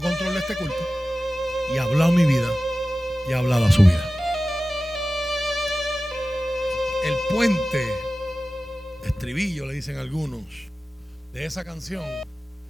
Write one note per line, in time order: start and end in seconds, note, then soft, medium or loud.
0.00 0.64 D5 medium
0.69 3.58 C5 medium
3.57 3.87 D5 medium
3.86 4.20 D#5 medium
4.19 4.36 F5 medium
4.34 4.50 D#5 medium
4.48 4.61 D5 medium
4.59 4.72 D#5 medium
4.70 4.83 D5 medium
4.81 4.97 D#5 medium
4.95 6.13 D5 medium
6.12 9.11 C5 medium
11.97 12.23 D#5 medium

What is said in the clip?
control de este culto y ha hablado mi vida y ha hablado a su vida. El, puente, estribillo le dicen algunos, de esa canción